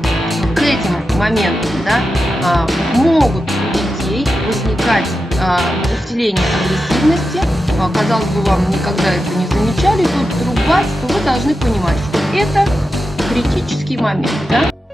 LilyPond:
<<
  \new Staff \with { instrumentName = "Overdriven electric guitar" } { \clef bass \time 4/4 \key d \minor \tempo 4 = 114 <a, e a>8 <a, e>8 <a, e a>8 <a, e>8 <a, e>8 <a, e a>8 <a, e>8 <c e g>8 | <c e g>8 <c e>8 <c e g>8 <c e>8 <c e>8 <c e g>8 <c e>8 <c e>8 | <c e g>8 <c e>8 <c e g>8 <c e>8 <c e>8 <c e g>8 r4 | <d f a>8 <d f>8 <d f>8 <d f>8 <d f>8 <d f>8 <d f>8 <d f>8 |
<d f>8 <d f>8 <d f>8 <d f>8 <d f>8 <d f>8 <d f>8 <d f>8 | <g, d g>8 <g, d>8 <g, d>8 <g, d>8 <g, d>8 <g, d>8 <g, d>8 <g, d>8 | <g, d>8 <g, d>8 <g, d>8 <g, d>8 <g, d>8 <g, d>8 <g, d>8 <d f a>8 | }
  \new Staff \with { instrumentName = "Picked electric bass" } { \clef bass \time 4/4 \key d \minor a,,8 a,8 a,,8 d,8 a,8 e,8 a,,8 c,8 | c,8 c8 c,8 f,8 c8 g,8 c,8 c,8 | c,8 c8 c,8 f,8 c8 e,8 r4 | d,8 d,8 d,4 d,8 a,8 d8 d,8 |
d,8 d,8 d,8 d8 c8 d,8 d,8 a,,8 | g,,8 g,,8 g,,4 g,,8 d,8 g,8 g,,8 | g,,8 g,,8 g,,8 e,8 r2 | }
  \new DrumStaff \with { instrumentName = "Drums" } \drummode { \time 4/4 <hh bd>8 hh16 bd16 <hh sn>8 hh8 <hh bd>8 hh8 <hh sn>8 hh8 | <hh bd>8 hh16 bd16 <hh sn>8 hh8 <hh bd>8 hh8 <hh sn>8 hh8 | <hh bd>8 hh16 bd16 <hh sn>8 hh8 <hh bd>8 hh8 <cymc bd>4 | <cymc bd>8 hho8 <hho sn>8 hho8 <hho bd>8 <hho bd>8 <hho sn>16 sn16 hho8 |
<hho bd>8 hho8 <hho sn>8 hho8 <hho bd>8 <hho bd>8 <hho sn>8 hho8 | <hho bd>8 hho8 <hho sn>8 hho8 <hho bd>8 <hho bd>8 <hho sn>8 hho8 | <hho bd>8 hho8 <hho sn>8 <hho bd>8 r4 sn8 toml16 tomfh16 | }
>>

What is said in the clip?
к этим моментам да, а, могут у детей возникать а, усиление агрессивности. А, казалось бы, вам никогда это не замечали. Тут вдруг бац, то вы должны понимать, что это критический момент. Да?